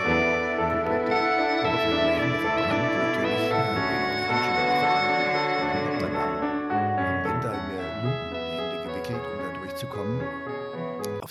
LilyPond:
<<
  \new Staff \with { instrumentName = "Soprano saxophone" } { \time 7/4 \key cis \phrygian \tempo 4 = 113 d''4. r8 fis''4 e''4 d''8. e''16 d''4 e''8 fis''8~ | fis''1. r4 | fis''8 e''4 e''4 cis''8 cis''4 cis''8 b'8 cis''8 cis''8 cis''8 b'8 | }
  \new Staff \with { instrumentName = "Cello" } { \time 7/4 \key cis \phrygian e'1.~ e'4 | fis'1.~ fis'8 r8 | r1. r4 | }
  \new Staff \with { instrumentName = "Woodwind section" } { \time 7/4 \key cis \phrygian << { <e a'>1.~ <e a'>4 | <d fis'>1.~ <d fis'>4 | r1. r4 | } \\ { d'2.~ d'8 e'2.~ e'8 | cis''1.~ cis''4 | r1. r4 | } >> }
  \new Staff \with { instrumentName = "Grand piano" } { \time 7/4 \key cis \phrygian b4 a'8 b8 a'8 d'8 a'8 d'4 a'8 d'8 e'8 b8 a'8 | cis'4 a'8 b8 a'8 d'8 a'8 d'4 a'8 d'8 fis'8 cis'8 a'8 | cis'4 gis'8 b8 gis'8 b8 gis'8 cis'4 gis'8 cis'8 gis'8 b8 gis'8 | }
  \new Staff \with { instrumentName = "Cello" } { \clef bass \time 7/4 \key cis \phrygian e,8 r8 e,8 r4. e,16 e,4~ e,16 d,8 b,4~ b,16 a,8. | d,8 r8 b,16 r16 d,16 d8 r8 d8. d,16 d8 d,8 r8. gis,8 fis,8 e,8 | e,8 e,8 r16 e,8 r8 e,2~ e,8 e,8. b,16 r16 e8 gis,8 | }
>>